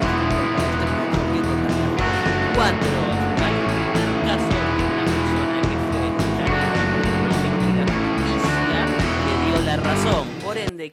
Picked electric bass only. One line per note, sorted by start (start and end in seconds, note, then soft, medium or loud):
0.02 0.37 E1 medium
0.58 0.93 E1 medium
1.14 1.32 E1 medium
1.43 1.61 E1 loud
1.71 1.88 E1 medium
1.99 2.16 F#1 loud
2.26 2.43 F#1 loud
2.55 2.72 F#1 medium
2.83 3.00 F#1 medium
3.10 3.28 F#1 medium
3.39 3.56 A1 medium
3.66 3.84 A1 loud
3.94 4.12 A1 medium
4.22 4.40 D#2 medium
4.52 4.86 E1 loud
5.06 5.41 E1 medium
5.64 5.81 E1 loud
5.90 6.08 E1 loud
6.18 6.36 G#1 loud
6.48 6.65 F#1 loud
6.76 6.93 F#1 loud
7.03 7.21 F#1 medium
7.32 7.49 F#1 medium
7.60 7.77 B1 medium
7.88 8.05 A1 loud
8.17 8.34 C#2 loud
8.44 8.62 D2 medium
8.72 8.89 D#2 medium
9.00 9.52 E1 medium
9.56 9.82 E1 medium
9.83 10.10 G1 medium